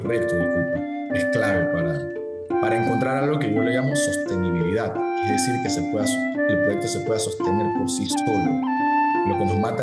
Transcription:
0.05 felt piano F4, flute D5
0.40 felt piano C4
0.75 felt piano D4, flute F5
1.10 felt piano C4, flute D5
1.45 felt piano D4
1.80 felt piano F4
2.15 felt piano A4
2.50 felt piano F4, flute G5
2.86 felt piano C4
3.21 felt piano D4, flute G5
3.25 flute F5
3.56 felt piano C4, flute E5
3.91 felt piano D4, flute D5
4.26 felt piano F4, flute C5
4.31 flute A#4
4.60 felt piano A4
4.95 felt piano F4, flute G5
5.30 felt piano C4
5.65 felt piano D4, flute F5
6.00 felt piano C4, flute E5
6.35 felt piano D4, flute D5
6.70 felt piano F4, flute F5
7.06 felt piano A4
7.40 felt piano F4, flute C6
7.45 flute A5
7.75 felt piano C4
8.10 felt piano D4, flute A5
8.16 flute G5
8.45 felt piano C4, flute F5
8.63 flute A5 C6
8.80 felt piano D4
9.15 felt piano F4
9.33 flute G5
9.50 felt piano A4
9.68 flute F5

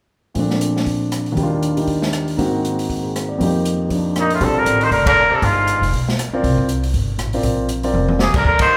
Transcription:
0.34 grand piano A#2 F3 A3 C4, kick, open hi-hat
0.39 grand piano D4
0.50 snare
0.61 closed hi-hat
0.76 snare
0.86 kick, open hi-hat
1.12 cross-stick, closed hi-hat
1.26 open hi-hat
1.32 grand piano D#2 D#3
1.37 grand piano G3 D4, kick, open hi-hat
1.43 grand piano F4
1.63 closed hi-hat
1.76 grand piano G3 A#3 D#4 G4, open hi-hat
1.87 kick, open hi-hat
2.02 snare
2.13 cross-stick, closed hi-hat
2.28 open hi-hat
2.37 grand piano G#2 D#3 A#3 C4 F#4, kick, open hi-hat
2.65 closed hi-hat
2.79 open hi-hat
2.90 kick, open hi-hat
3.03 grand piano G#4
3.15 grand piano C5, cross-stick, closed hi-hat
3.29 grand piano D5
3.38 grand piano F2 F3 A#3, kick, open hi-hat
3.43 grand piano D#4 G4
3.65 closed hi-hat
3.89 grand piano F3 D4, kick, open hi-hat
4.16 tenor saxophone A#2, cross-stick, closed hi-hat
4.20 muted trumpet D#4
4.30 tenor saxophone A2, muted trumpet F4, open hi-hat
4.41 upright bass A#1, tenor saxophone D3, grand piano G3 C4 F4 A4, muted trumpet A4, kick, open hi-hat
4.57 tenor saxophone D3, muted trumpet A#4
4.66 upright bass A1, closed hi-hat
4.81 tenor saxophone D#3, muted trumpet C5, open hi-hat
4.91 upright bass F1, tenor saxophone D3, muted trumpet A#4, kick, open hi-hat
5.06 tenor saxophone D3, muted trumpet A#4, kick, ride
5.31 tenor saxophone C3, muted upright bass stroke
5.35 muted trumpet A4
5.42 upright bass G1, tenor saxophone G#2, muted trumpet F4, kick, open hi-hat
5.68 closed hi-hat
5.81 upright bass F1, open hi-hat
5.93 upright bass B1, kick, open hi-hat
6.09 snare
6.19 cross-stick, closed hi-hat
6.33 grand piano C4 F4 A#4 D5
6.43 upright bass C2, kick, open hi-hat
6.58 kick
6.69 closed hi-hat
6.84 open hi-hat
6.93 upright bass G1, kick, open hi-hat
7.18 upright bass A1, cross-stick, closed hi-hat
7.33 grand piano C4 F4 A#4 D5, open hi-hat
7.43 upright bass A#1, kick, open hi-hat
7.69 closed hi-hat
7.83 grand piano C4 F4 A#4 D5, open hi-hat
7.94 upright bass F1, high tom
8.09 high tom
8.19 tenor saxophone C3, muted trumpet G#4, snare
8.34 tenor saxophone D3, muted trumpet A#4, muted upright bass stroke, kick, crash
8.44 upright bass D#2, tenor saxophone D3, muted trumpet A#4, kick
8.59 tenor saxophone D#3, muted trumpet C5, kick, ride

